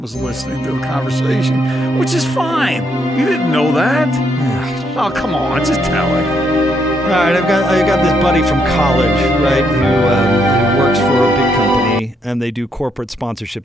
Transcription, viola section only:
0.14 2.47 C4 soft
2.50 4.80 B3 soft
5.05 5.43 C4 soft
5.05 5.83 D#4 soft
5.43 5.85 D4 soft
5.84 7.40 D#4 soft
6.25 7.41 G4 soft
7.42 8.21 D#4 soft
7.42 7.81 G4 soft
7.83 8.22 F4 soft
8.23 8.63 D#4 soft
8.63 11.99 D4 soft
8.63 9.80 G4 soft
9.81 10.21 G4 soft
10.22 10.59 F4 soft
10.60 10.98 F4 soft
10.99 11.99 G4 soft

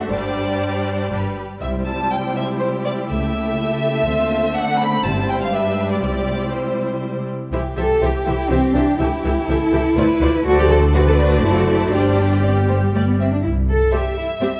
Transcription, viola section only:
0.10 1.09 G3 soft
0.10 1.09 D4 soft
1.11 1.40 G3 soft
1.11 1.19 D4 soft
1.60 3.05 G3 soft
1.60 4.03 E4 soft
3.10 5.01 A3 soft
4.08 5.50 C4 medium
5.05 7.29 G3 medium
5.54 6.00 D4 soft
6.03 7.29 E4 soft
7.53 7.61 E3 soft
7.53 7.61 G4 soft
7.78 7.86 E3 soft
7.78 7.86 G4 soft
8.02 8.10 E3 soft
8.02 8.10 G4 soft
8.26 8.34 E3 soft
8.26 8.34 G4 soft
8.51 8.59 E3 soft
8.51 8.59 G4 soft
8.75 8.83 E3 soft
8.75 8.84 G4 soft
9.00 9.08 E3 soft
9.00 9.08 G4 soft
9.25 9.33 E3 soft
9.25 9.33 G4 soft
9.49 9.57 E3 soft
9.49 9.57 G4 medium
9.72 9.80 E3 soft
9.72 9.80 G4 medium
9.97 10.05 A3 medium
9.97 10.05 F4 medium
10.21 10.29 A3 medium
10.21 10.29 F4 medium
10.45 10.90 A3 medium
10.45 10.91 F#4 medium
10.93 11.91 A3 medium
10.93 11.91 F#4 medium
11.93 12.92 G3 medium
11.93 12.92 G4 medium
12.93 13.23 G3 soft
12.93 13.01 G4 soft
13.92 14.01 G3 soft
13.92 14.00 G4 soft
14.41 14.49 G3 soft
14.41 14.49 G4 soft

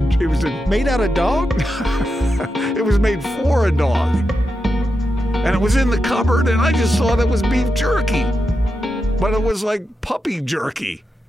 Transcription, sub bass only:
0.00 0.43 A#1 loud
0.65 1.48 F1 medium
1.85 2.03 F1 medium
2.20 2.38 A#1 medium
2.90 3.08 G#1 loud
3.44 4.27 D#2 medium
4.30 4.47 B1 medium
4.65 6.01 G#1 loud
6.24 7.06 D#2 medium
7.09 7.40 C#2 medium
7.44 8.46 G#1 medium
8.48 8.66 A#1 loud
9.03 9.51 F1 medium

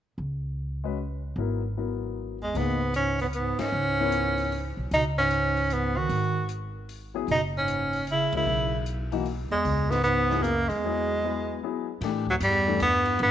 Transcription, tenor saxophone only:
2.43 2.59 G#3 medium
2.57 2.95 B3 medium
2.96 3.19 C#4 medium
3.21 3.27 B3 medium
3.35 3.61 B3 medium
3.60 4.78 C#4 medium
4.93 5.04 D#4 medium
5.18 5.75 C#4 medium
5.73 5.99 B3 medium
5.97 6.50 F#4 medium
7.31 7.42 D#4 medium
7.58 8.06 C#4 medium
8.11 8.33 E4 medium
8.37 8.85 E4 medium
9.52 9.92 G#3 medium
9.90 10.03 B3 medium
10.04 10.43 B3 loud
10.42 10.70 A#3 medium
10.69 11.62 G#3 medium
12.30 12.36 F#3 medium
12.44 12.79 G3 medium
12.82 13.18 B3 loud
13.23 13.31 B3 loud

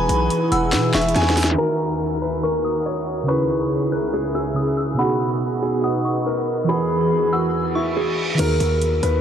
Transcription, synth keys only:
0.00 1.52 E3 medium
0.00 1.54 E4 medium
0.00 1.55 G#4 medium
0.00 1.57 B4 medium
1.54 3.23 D#3 medium
1.54 3.24 D#4 medium
1.60 3.26 F#4 medium
1.60 3.27 A#4 medium
3.23 4.51 C#3 medium
3.23 4.53 C#4 medium
3.30 4.54 E4 medium
3.30 4.56 G#4 medium
4.54 4.98 C#3 medium
4.54 4.98 C#4 soft
4.54 4.99 E4 soft
4.59 5.00 G#4 soft
4.94 6.63 B2 medium
4.94 6.65 B3 medium
5.00 6.66 D#4 medium
5.00 6.68 F#4 medium
6.64 8.33 E3 medium
6.64 8.35 E4 medium
6.71 8.36 G#4 medium
6.71 8.38 B4 medium
8.35 9.20 D#3 medium
8.35 9.20 D#4 medium
8.41 9.20 F#4 medium
8.41 9.20 A#4 medium

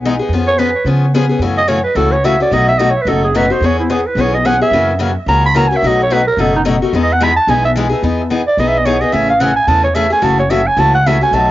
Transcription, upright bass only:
0.00 0.18 B1 medium
0.29 0.74 F2 medium
0.85 1.29 C#3 medium
1.39 1.84 F#2 medium
1.95 2.40 C#2 medium
2.51 2.95 B1 medium
3.05 3.50 F#1 medium
3.60 4.05 E2 medium
4.15 4.60 B1 medium
4.71 5.15 F#2 medium
5.26 5.71 C#2 medium
5.82 6.26 B1 loud
6.37 6.81 F#1 medium
6.93 7.37 E2 medium
7.47 7.91 B1 medium
8.03 8.47 E2 medium
8.57 9.01 B1 medium
9.13 9.57 A1 medium
9.67 10.11 E2 medium
10.22 10.66 F#1 medium
10.77 11.21 C#2 medium
11.31 11.50 B1 medium

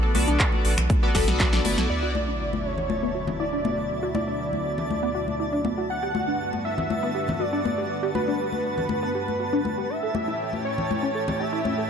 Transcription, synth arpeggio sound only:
0.03 0.11 A4 loud
0.15 0.27 F#4 medium
0.28 0.39 D4 medium
1.03 1.11 B3 loud
1.15 1.27 A4 medium
1.40 1.45 F#4 medium
1.53 1.61 D4 loud
1.65 1.73 B3 medium
1.78 1.89 A4 medium
2.03 2.11 F#4 loud
2.15 2.27 E4 medium
2.28 2.39 D4 medium
3.03 3.11 B3 loud
3.15 3.27 F#4 medium
3.40 3.45 E4 medium
3.53 3.61 D4 loud
3.65 3.73 B3 medium
3.78 3.89 F#4 medium
4.03 4.11 F#4 medium
4.15 4.27 E4 medium
4.28 4.39 D4 medium
5.03 5.11 B3 loud
5.15 5.27 F#4 medium
5.40 5.45 E4 medium
5.53 5.61 D4 loud
5.65 5.73 B3 medium
5.78 5.89 F#4 medium
6.03 6.11 G4 loud
6.15 6.27 F#4 medium
6.28 6.39 D4 medium
7.03 7.11 B3 loud
7.15 7.27 G4 medium
7.40 7.45 F#4 medium
7.53 7.61 D4 loud
7.65 7.73 B3 medium
7.78 7.89 G4 medium
8.03 8.11 G4 loud
8.15 8.27 F#4 medium
8.28 8.39 D4 medium
9.03 9.11 B3 loud
9.15 9.27 G4 medium
9.40 9.45 F#4 medium
9.53 9.61 D4 loud
9.65 9.73 B3 medium
9.78 9.89 G4 medium
10.03 10.11 A4 loud
10.15 10.27 G4 medium
10.28 10.39 E4 medium
11.03 11.11 C#4 loud
11.15 11.27 A4 medium
11.40 11.45 G4 medium
11.53 11.61 E4 loud
11.65 11.73 C#4 medium
11.78 11.89 A4 medium

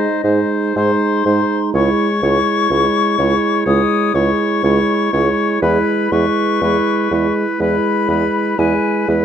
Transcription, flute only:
0.00 0.48 D#5 medium
0.76 1.70 C6 medium
1.75 3.63 C#6 medium
3.67 4.16 D#6 medium
4.15 5.62 C#6 medium
5.63 6.14 B5 medium
6.12 7.34 C#6 medium
7.60 8.60 B5 medium
8.59 9.08 G#5 medium

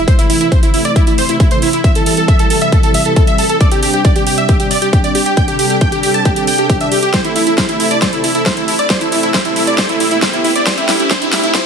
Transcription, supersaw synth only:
0.08 0.15 C5 medium
0.19 0.26 E4 medium
0.30 0.37 E4 medium
0.41 0.48 E4 medium
0.52 0.59 C5 medium
0.63 0.70 E4 medium
0.74 0.81 E4 medium
0.85 0.92 D5 medium
0.96 1.03 E4 medium
1.07 1.14 E4 medium
1.18 1.25 C5 medium
1.29 1.36 E4 medium
1.40 1.47 E4 medium
1.51 1.58 C5 medium
1.63 1.69 E4 medium
1.74 1.80 E4 medium
1.85 1.91 E5 loud
1.96 2.02 A4 medium
2.07 2.13 A4 medium
2.18 2.24 A4 medium
2.29 2.35 E5 medium
2.40 2.46 A4 medium
2.51 2.57 A4 medium
2.62 2.68 E5 loud
2.73 2.79 A4 medium
2.84 2.90 A4 medium
2.94 3.01 E5 medium
3.06 3.12 A4 medium
3.17 3.23 A4 medium
3.28 3.34 E5 medium
3.39 3.45 A4 medium
3.50 3.56 A4 medium
3.61 3.67 D5 medium
3.72 3.78 G4 medium
3.83 3.90 G4 medium
3.94 4.01 G4 medium
4.05 4.12 D5 medium
4.16 4.23 G4 medium
4.27 4.34 G4 medium
4.38 4.45 E5 medium
4.49 4.56 G4 medium
4.60 4.67 G4 medium
4.71 4.78 D5 medium
4.82 4.89 G4 medium
4.93 5.00 G4 medium
5.04 5.11 D5 medium
5.15 5.22 G4 medium
5.26 5.33 G4 medium
5.37 5.44 G5 loud
5.48 5.55 G4 medium
5.59 5.66 G4 medium
5.70 5.77 G4 medium
5.81 5.88 G5 medium
5.92 5.99 G4 medium
6.03 6.10 G4 medium
6.14 6.21 A5 medium
6.25 6.32 G4 medium
6.37 6.43 G4 medium
6.48 6.54 G5 medium
6.59 6.65 G4 medium
6.70 6.76 G4 medium
6.81 6.88 E5 medium
6.92 6.98 G4 medium
7.03 7.09 G4 medium
7.14 7.21 C5 medium
7.25 7.32 E4 medium
7.36 7.43 E4 medium
7.47 7.54 E4 medium
7.58 7.65 C5 medium
7.69 7.76 E4 medium
7.80 7.87 E4 medium
7.91 7.98 D5 medium
8.02 8.09 C5 medium
8.13 8.20 E4 medium
8.24 8.31 E4 medium
8.35 8.42 E4 medium
8.46 8.53 C5 medium
8.57 8.64 E4 medium
8.68 8.75 E4 medium
8.79 8.86 D5 medium
8.90 8.97 C5 medium
9.01 9.08 E4 medium
9.12 9.19 E4 medium
9.23 9.30 E4 medium
9.34 9.41 C5 medium
9.45 9.52 E4 medium
9.56 9.63 E4 medium
9.67 9.74 D5 medium
9.78 9.85 C5 medium
9.89 9.96 E4 medium
10.00 10.07 E4 medium
10.11 10.18 E4 medium
10.22 10.29 C5 medium
10.33 10.40 E4 medium
10.44 10.51 E4 medium
10.55 10.62 D5 medium
10.66 10.73 C5 medium
10.77 10.84 E4 medium
10.89 10.96 E4 medium
11.00 11.07 E4 medium
11.11 11.18 C5 loud
11.22 11.29 E4 medium
11.33 11.40 E4 medium
11.44 11.51 E4 medium
11.55 11.62 C5 loud

